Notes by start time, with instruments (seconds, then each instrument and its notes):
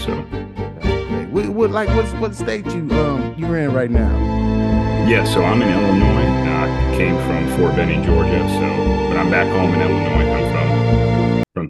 0.05 double bass section G1, cello section G2, viola section A#3 G4, synth arpeggio sound A#3, violin section A4 A#4
0.32 double bass section G1, cello section G2, viola section A#3 G4, synth arpeggio sound D4, violin section G4 A4
0.56 double bass section G1, cello section G2, synth arpeggio sound A#3, viola section A#3 G4, violin section A4 A#4
0.83 double bass section G1, cello section G2, synth arpeggio sound G3, viola section A#3 G4, violin section A#4 D5, taiko
1.08 double bass section G1, cello section G2, synth arpeggio sound A#3, viola section A#3 G4, violin section A4 A#4
1.35 double bass section G1, cello section G2, viola section A#3 G4, synth arpeggio sound D4, violin section G4 A4
1.60 double bass section G1, cello section G2, viola section A#3 G4, synth arpeggio sound G4, violin section A4 A#4
1.87 double bass section A#1, cello section A#2, synth arpeggio sound A#3, viola section A#3 F4, violin section A#4 D5, taiko
2.12 double bass section A#1, cello section A#2, viola section A#3 F4, synth arpeggio sound D4, violin section F4 A#4
2.38 double bass section A#1, cello section A#2, viola section A#3 F4, violin section D4 F4, synth arpeggio sound F4
2.64 double bass section A#1, cello section A#2, viola section A#3 F4, synth arpeggio sound D4, violin section F4 A#4
2.90 double bass section A#1, cello section A#2, synth arpeggio sound A#3, viola section A#3 F4, violin section A#4 D5, taiko
3.16 double bass section A#1, cello section A#2, viola section A#3 F4, synth arpeggio sound D4, violin section F4 A#4
3.42 double bass section A#1, cello section A#2, viola section A#3 F4, violin section D4 F4, synth arpeggio sound F4
3.68 double bass section A#1, cello section A#2, viola section A#3 F4, violin section F4 A#4, synth arpeggio sound A#4
3.93 tuba A1, double bass section A1, cello section A2, trombone section E3 A3, synth arpeggio sound A3, french horn section C4 E4, viola section E4, violin section C5 A5, taiko, sub drop
4.21 synth arpeggio sound E4
4.72 synth arpeggio sound A3, taiko
4.98 synth arpeggio sound E4
5.24 synth arpeggio sound A4
5.50 synth arpeggio sound A3
5.77 synth arpeggio sound A4
6.01 double bass section C2, tuba C2, cello section C3, synth arpeggio sound C3, trombone section G3, french horn section G4, taiko
6.28 synth arpeggio sound G3
6.79 synth arpeggio sound C3, taiko
7.05 synth arpeggio sound G3, violin section G5
7.31 synth arpeggio sound C4
7.57 synth arpeggio sound C3
7.82 synth arpeggio sound C4
8.07 double bass section G1, tuba G1, cello section G2, trombone section D3, synth arpeggio sound G3, french horn section A#3 A#4, viola section D4, violin section A#4 A5, taiko
8.35 synth arpeggio sound D4
8.86 synth arpeggio sound G3, taiko
9.12 synth arpeggio sound D4
9.37 synth arpeggio sound G4
9.63 synth arpeggio sound G3
9.88 synth arpeggio sound G4
10.14 double bass section A#1, tuba A#1, cello section A#2, trombone section F3, synth arpeggio sound A#3, french horn section A#4, violin section F5, taiko
10.40 synth arpeggio sound F4
10.92 synth arpeggio sound A#3, taiko
11.18 synth arpeggio sound F4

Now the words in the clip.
So That's great. What, what like what's what state you um you're in right now? yeah, so I'm in Illinois. Uh, came from Fort Benning, Georgia. So, but I'm back home in Illinois. I'm from from